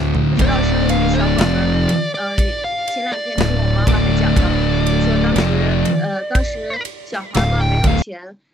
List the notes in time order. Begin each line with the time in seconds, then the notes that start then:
Already playing: D2 A2 D3
0.15 floor tom
0.39 D1 D2 A2 D3 D5, kick, ride
0.89 F5, ride
1.14 D5
1.38 F1 F2 C3 F3, snare, ride
1.89 ride
2.14 D5
2.38 kick, ride
2.64 F5
2.87 ride
3.13 D5
3.37 D1 D2 A2, snare, ride
3.87 D1 D2 A2 D3 D5, kick, ride
4.36 D1 D2 A2 D3, kick, ride
4.86 ride
5.35 F1 F2 C3 F3, snare, ride
5.85 ride
6.35 kick, ride
6.85 ride
7.13 snare
7.34 D1 D2 A2 F5, snare, ride
7.61 G5
7.84 D1 D2 A2 D3 F5, kick, ride